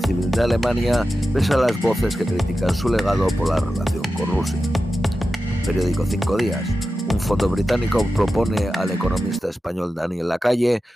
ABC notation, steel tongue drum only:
X:1
M:4/4
L:1/16
Q:"Swing 16ths" 1/4=102
K:Gm
V:1 name="Steel tongue drum"
F, z G,2 B, z D2 B, G, z F,2 B, z B, | F, z G,2 B, z D2 B, G, z F,2 B, z B, | F, z G,2 B, z D2 B, G, z F,2 B, z B, | F, z G,2 B, z D2 B, G, z F,2 B, z B, |]